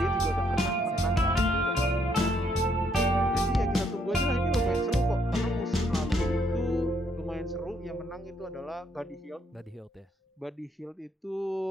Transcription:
Already playing: F1 F3 A3 C4 G4 A4
0.19 F1, closed hi-hat
0.37 F5
0.58 F4, snare, closed hi-hat
0.78 E5
0.98 F1, closed hi-hat
1.17 E4 F5, kick, closed hi-hat
1.35 F3 A3 C4 F4, kick, closed hi-hat
1.75 C2 F4 D5, closed hi-hat
2.15 F1 F3 A3 C4 A4, snare, closed hi-hat
2.19 E4
2.55 E1 C5, closed hi-hat
2.94 F1 F3 A#3 G4 D5, closed hi-hat
2.98 D4 A4
3.35 F1, closed hi-hat
3.55 F5, kick
3.75 snare, closed hi-hat
3.95 D5
4.14 F1 F4, closed hi-hat
4.35 C5
4.53 F3 A#3 D4 A#4, kick, closed hi-hat
4.75 closed hi-hat
4.91 A#1 D5, kick, closed hi-hat
5.32 F3 A#3 D4, snare
5.36 A4
5.73 E1, snare
5.93 snare
6.10 F1 F3 C4 C5, kick, snare
6.16 E4 A4

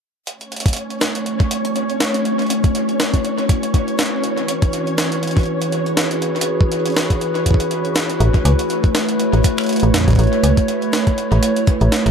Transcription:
0.27 A3 C#4 C#5, closed hi-hat
0.41 closed hi-hat
0.45 B4
0.50 E4, closed hi-hat
0.56 closed hi-hat
0.60 closed hi-hat
0.66 kick, closed hi-hat
0.68 closed hi-hat
0.73 C#5, closed hi-hat
0.77 closed hi-hat
0.86 F#4, closed hi-hat
1.01 snare, closed hi-hat
1.15 closed hi-hat
1.26 closed hi-hat
1.40 kick, closed hi-hat
1.51 closed hi-hat
1.65 closed hi-hat
1.76 closed hi-hat
1.90 closed hi-hat
2.00 snare, closed hi-hat
2.14 closed hi-hat
2.25 closed hi-hat
2.39 closed hi-hat
2.42 closed hi-hat
2.46 closed hi-hat
2.50 closed hi-hat
2.64 kick, closed hi-hat
2.75 closed hi-hat
2.89 closed hi-hat
3.00 snare, closed hi-hat
3.14 kick, closed hi-hat
3.25 closed hi-hat
3.38 closed hi-hat
3.49 kick, closed hi-hat
3.63 closed hi-hat
3.74 kick, closed hi-hat
3.88 closed hi-hat
3.99 snare, closed hi-hat
4.06 closed hi-hat
4.24 E3, closed hi-hat
4.38 closed hi-hat
4.48 closed hi-hat
4.62 kick, closed hi-hat
4.73 closed hi-hat
4.87 closed hi-hat
4.98 snare, closed hi-hat
5.11 G#4, closed hi-hat
5.23 closed hi-hat
5.27 closed hi-hat
5.31 closed hi-hat
5.37 kick, closed hi-hat
5.39 closed hi-hat
5.41 closed hi-hat
5.43 closed hi-hat
5.46 closed hi-hat
5.62 closed hi-hat
5.72 closed hi-hat
5.86 closed hi-hat
5.97 snare, closed hi-hat
6.11 closed hi-hat
6.22 closed hi-hat
6.36 closed hi-hat
6.41 closed hi-hat
6.61 kick
6.72 closed hi-hat
6.86 closed hi-hat
6.88 closed hi-hat
6.92 closed hi-hat
6.94 snare, closed hi-hat
7.10 kick, closed hi-hat
7.21 closed hi-hat
7.35 closed hi-hat
7.46 kick, closed hi-hat
7.51 kick
7.54 kick
7.60 closed hi-hat
7.71 closed hi-hat
7.85 closed hi-hat
7.96 snare, closed hi-hat
8.10 closed hi-hat
8.20 A1 A3, closed hi-hat
8.34 kick, closed hi-hat
8.45 C#2, closed hi-hat
8.59 closed hi-hat
8.70 closed hi-hat
8.84 C#5, kick, closed hi-hat
8.95 finger snap, snare, closed hi-hat
9.09 closed hi-hat
9.20 closed hi-hat
9.33 A1, closed hi-hat
9.44 kick, closed hi-hat
9.58 finger snap, closed hi-hat
9.61 closed hi-hat
9.64 closed hi-hat
9.66 closed hi-hat
9.69 closed hi-hat
9.73 closed hi-hat
9.76 closed hi-hat
9.80 A1, closed hi-hat
9.83 closed hi-hat
9.94 kick, snare, closed hi-hat
9.97 kick
10.01 kick
10.04 A1, kick
10.08 kick, closed hi-hat
10.10 kick, closed hi-hat
10.13 kick, closed hi-hat
10.16 A1, kick, closed hi-hat
10.23 closed hi-hat
10.27 closed hi-hat
10.33 closed hi-hat
10.43 C#2, closed hi-hat
10.57 kick, closed hi-hat
10.68 closed hi-hat
10.82 closed hi-hat
10.93 finger snap, snare, closed hi-hat
11.07 kick, closed hi-hat
11.18 closed hi-hat
11.32 A1, closed hi-hat
11.43 closed hi-hat
11.56 closed hi-hat
11.67 kick, closed hi-hat
11.81 A1, closed hi-hat
11.92 snare, closed hi-hat
12.06 A1, finger snap, closed hi-hat

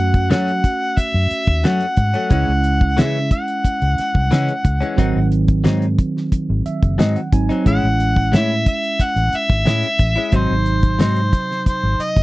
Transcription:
Already playing: F#2 A3 C#4 F#4 F#5
0.14 kick, closed hi-hat
0.30 F#2 F#3 A3 C#4 F#5, snare, closed hi-hat
0.48 closed hi-hat
0.64 kick, closed hi-hat
0.97 E5, kick, closed hi-hat
1.14 F#2
1.31 muted fingered electric bass stroke, closed hi-hat
1.47 D#2, kick, closed hi-hat
1.64 F#2 F#3 A3 C#4 F#5, snare, closed hi-hat
1.81 closed hi-hat
1.97 G#2, kick, closed hi-hat
2.14 F#3 A3 C#4, closed hi-hat
2.29 C#2 C#3 E3 G#3 C#4 E4, kick, closed hi-hat
2.33 F#5
2.48 C#2
2.64 closed hi-hat
2.81 kick
2.97 C#3 E3 G#3 C#4 E5, snare, closed hi-hat
3.31 F#5, kick, closed hi-hat
3.48 closed hi-hat
3.65 kick, closed hi-hat
3.82 C#2, closed hi-hat
3.98 snare, closed hi-hat
4.15 C2, kick
4.31 C#3 E3 G#3 C#4, snare, closed hi-hat
4.48 closed hi-hat
4.65 C#2, kick, closed hi-hat
4.81 E3 G#3 C#4, closed hi-hat
4.96 G#1 G#2 D#3 F#3 C4 D#4, kick, closed hi-hat
5.16 G#1
5.32 closed hi-hat
5.48 kick, closed hi-hat
5.64 G#2 F#3 C4 D#4, snare, closed hi-hat
5.82 closed hi-hat
5.99 kick, closed hi-hat
6.17 snare
6.32 kick, closed hi-hat
6.50 G#1
6.66 E5, closed hi-hat
6.83 F#1, kick, closed hi-hat
6.98 G#2 F#3 C4 D#4 D#5, snare, closed hi-hat
7.16 F#5, closed hi-hat
7.32 G#1 F#3 C4 D#4 G#5, kick, closed hi-hat
7.49 F#3 C4 D#4, closed hi-hat
7.64 A1 A2 G#3 C#4 E4 F#5, kick, closed hi-hat
7.83 A1
8.00 closed hi-hat
8.16 kick
8.32 A2 G#3 C#4 E4 E5, snare, closed hi-hat
8.66 E5, kick, closed hi-hat
8.83 closed hi-hat
9.00 F#5, kick, closed hi-hat
9.16 A1, closed hi-hat
9.33 E5, closed hi-hat
9.50 G#1, kick, snare
9.65 A2 G#3 C#4 E4, snare, closed hi-hat
9.83 closed hi-hat
9.99 A1, kick, closed hi-hat
10.16 G#3 C#4 E4, closed hi-hat
10.31 G#1 G#2 C3 F#3 C4 D#4, kick, closed hi-hat
10.36 C5
10.51 G#1
10.66 closed hi-hat
10.83 kick, closed hi-hat
10.99 G#2 F#3 C4 D#4 C5, snare, closed hi-hat
11.16 closed hi-hat
11.33 kick, closed hi-hat
11.51 snare
11.66 C5, kick, closed hi-hat
11.83 G#1
11.99 D#5, muted fingered electric bass stroke, closed hi-hat
12.16 F#1, kick, closed hi-hat

